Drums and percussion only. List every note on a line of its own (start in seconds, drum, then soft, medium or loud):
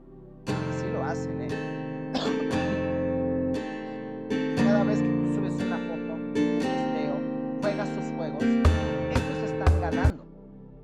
8.65 cajon bass medium
8.65 cajon slap soft
8.90 cajon slap soft
9.15 cajon slap medium
9.29 cajon slap soft
9.54 cajon slap soft
9.67 cajon bass medium
9.67 cajon slap soft
10.04 cajon bass medium